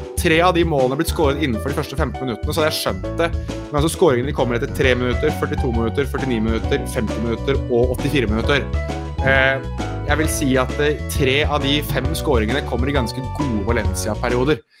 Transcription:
Already playing: F#4 G4 B4 G5
0.02 snare, closed hi-hat
0.16 F#2, kick, closed hi-hat, tambourine
0.25 G2, closed hi-hat
0.33 D2 F#4 G4 B4, closed hi-hat, tambourine
0.62 D3, kick, closed hi-hat, tambourine
0.78 D4 F#4 G4 B4 D5 F#5, snare, clap, closed hi-hat, tambourine
1.07 D2 F#2 A5, kick, closed hi-hat, tambourine
1.17 D#2, snare
1.23 E2 E4 G4 D5, kick, closed hi-hat, tambourine
1.53 E4 G4 C#5 D5, closed hi-hat, tambourine
1.68 D4 E4 G4 B4 D5 E5, snare, clap, closed hi-hat, tambourine
1.97 D2, kick, closed hi-hat, tambourine
2.07 D2
2.14 E4 G4 D5 F#5, closed hi-hat
2.29 muted fingered electric bass stroke
2.43 G2, kick, closed hi-hat, tambourine
2.58 D4 E4 G4 B4 D5 E5, snare, clap, closed hi-hat, tambourine
2.88 E2, closed hi-hat, tambourine
2.96 G#1
3.03 A1 A2 E4 A4 C#5, closed hi-hat, tambourine
3.33 E4 A4 C#5, kick, closed hi-hat, tambourine
3.48 E4 A4 C#5 E5, snare, clap, closed hi-hat, tambourine
3.63 snare, closed hi-hat
3.77 C#2, kick, closed hi-hat, tambourine
3.86 E2
3.94 E4 A4 B4, snare
4.09 A2
4.23 E2, high tom
4.31 C#2, high tom
4.38 A1 E4 A4 C#5 E5, clap, tambourine
4.67 F1 F#2, floor tom, tambourine
4.76 floor tom
4.83 F#1 F#2 F#4 A#4 C#5 F#5, kick, crash, tambourine
5.12 A#1 E5, kick, snare, closed hi-hat, tambourine
5.28 F#2 C#4 F#4 A#4 C#5 F#5, snare, clap, closed hi-hat, tambourine
5.44 snare
5.57 C#2 F#4 A#4 C#5 G5, kick, closed hi-hat, tambourine
5.73 F#2 F#4 A#4 C#5 F#5 A#5, kick, closed hi-hat, tambourine
6.03 C#2, closed hi-hat
6.18 A#1 A#2 C#4 F#4 A#4 E5 F#5 G5, snare, clap, closed hi-hat, tambourine
6.48 A#1 F#2, kick, closed hi-hat, tambourine
6.56 snare
6.63 B1 B2 D4 B4 C#5 F#5 B5, kick, closed hi-hat, tambourine
6.93 D2, snare, closed hi-hat, tambourine
7.08 D4 F#4 B4 C#5 D5 F#5, snare, clap, closed hi-hat, tambourine
7.24 snare
7.37 B1 D4 B4 C#5, closed hi-hat, tambourine
7.53 B2 D4 B4 C#5, kick, closed hi-hat, tambourine
7.83 F#1, kick, closed hi-hat, tambourine
7.98 A1 B2 D4 F#4 B4 C#5 F#5 C#6, snare, clap, closed hi-hat, tambourine
8.27 A#1 F#2, kick, open hi-hat, tambourine
8.37 snare
8.43 B1 E2 E4 G#4 B4 C#5 B5, kick, closed hi-hat, tambourine
8.73 D2 E5, kick, snare, closed hi-hat, tambourine
8.89 E4 G#4 B4 C#5 E5 F#5, snare, clap, closed hi-hat, tambourine
9.04 snare
9.17 E2 E4 G#4 B4 G#5, kick, closed hi-hat, tambourine
9.34 B2 E4 G#4 B4 G#5, kick, closed hi-hat, tambourine
9.63 B1, closed hi-hat, tambourine
9.78 G#1 F#2 E4 G#4 B4 E5 F#5, snare, clap, closed hi-hat, tambourine
10.08 G#1 E2, kick, open hi-hat, tambourine
10.18 D#5, snare
10.24 A1 A2 E4 A4 C#5 E5 C#6, kick, closed hi-hat, tambourine
10.54 C#2, snare, closed hi-hat, tambourine
10.69 E4 A4 C#5 E5, snare, clap, closed hi-hat, tambourine
10.85 snare
10.98 E2 E4 A4 C#5, closed hi-hat, tambourine
11.15 A2 E4 A4 C#5, kick, closed hi-hat
11.44 E2, kick, closed hi-hat, tambourine
11.59 A1 A2 E4 A4 C#5 E5, snare, clap, tambourine
11.74 high tom
11.89 A#1 E2, mid tom, tambourine
11.97 floor tom
12.04 B1 B2 F#4 B4 D5 D6, kick, closed hi-hat, tambourine
12.34 D2, kick, snare, closed hi-hat, tambourine
12.49 D4 F#4 B4 C#5 D5 F#5, snare, clap, closed hi-hat, tambourine
12.65 snare
12.78 A2 F#4 B4 C#5, kick, closed hi-hat, tambourine
12.94 B2 F#4 B4 C#5 A5, kick, closed hi-hat
13.23 F#1, closed hi-hat, tambourine
13.39 E1 A2 D4 F#4 B4 D5 B5, snare, clap, closed hi-hat, tambourine
13.68 F1 E2 A#5, kick, closed hi-hat, tambourine
13.78 snare
13.84 F#1 F#2 F#4 A#4 C#5 C#6, kick, closed hi-hat, tambourine
14.14 A#1, snare, closed hi-hat, tambourine
14.28 C#4 F#4 A#4 C#5, snare, clap, closed hi-hat, tambourine
14.44 snare

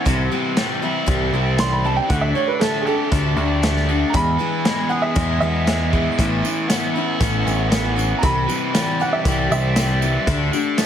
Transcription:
0.05 C2 C3 E3 G3 C4 G4, kick, closed hi-hat
0.31 E3 G3 C4 G4
0.57 E3 G3 C4 G4, snare, closed hi-hat
0.82 G3 C4 E4 G4
1.06 C2 C3 E3 G3 C4 G4, kick, closed hi-hat
1.33 C2 G3 C4 G4
1.58 E3 G3 C4 G4 C6, snare, closed hi-hat
1.71 B5
1.85 E3 G3 C4 G4 A5
1.96 G5
2.10 D2 D3 A3 D4 G4 F#5, kick, closed hi-hat
2.21 E5
2.34 D3 A3 D4 G4 C#5
2.47 B4
2.59 D3 A3 D4 A4, snare, closed hi-hat
2.64 G4
2.81 G#4
2.86 A3 D4 G4 A4
3.12 D2 D3 A3 D4 G4, kick, closed hi-hat
3.36 D2 A3 D4 G4
3.62 D3 A3 D4 G4, snare, closed hi-hat
3.76 snare
3.88 D3 A3 D4 G4
4.10 E2 A#5
4.14 E2 B2 E3 G#3 B3 G#4 B5, kick, closed hi-hat
4.39 E3 G#3 B3 G#4
4.65 E3 G#3 B3 G#4, snare, closed hi-hat
4.89 E3 G#3 B3 G#4 F#5
5.02 E5
5.15 E2 B2 E3 G#3 B3 G#4, kick, closed hi-hat
5.40 E2 E3 G#3 B3 G#4 E5
5.67 E3 G#3 B3 G#4, snare, closed hi-hat
5.93 E3 G#3 B3 G#4, kick
6.18 A1 A2 E3 B3 C#4 E4, kick, closed hi-hat, tambourine
6.43 E3 B3 C#4 E4, tambourine
6.70 E3 B3 C#4 E4, snare, closed hi-hat, tambourine
6.96 B3 C#4 E4
7.20 A1 A2 E3 B3 C#4 E4, kick, closed hi-hat, tambourine
7.46 A1 B3 C#4 E4, tambourine
7.72 E3 B3 C#4 E4, snare, closed hi-hat, tambourine
7.96 E3 B3 C#4 E4, tambourine
8.18 A#5
8.23 C2 C3 E3 G3 C4 G4 B5, kick, closed hi-hat, tambourine
8.48 E3 G3 C4 G4, tambourine
8.74 E3 G3 C4 G4, snare, closed hi-hat, tambourine
9.00 G3 C4 G4 F#5, tambourine
9.13 E5
9.25 C2 C3 E3 G3 C4 G4, kick, closed hi-hat, tambourine
9.50 C2 C4 G4 E5, tambourine
9.76 E3 G3 C4 G4, snare, closed hi-hat, tambourine
10.01 E3 G3 C4 G4, tambourine
10.27 D2 D3 A3 D4 G4, kick, closed hi-hat, tambourine
10.52 D3 A3 D4 G4, tambourine
10.78 D3 A3 D4 G4, snare, closed hi-hat, tambourine

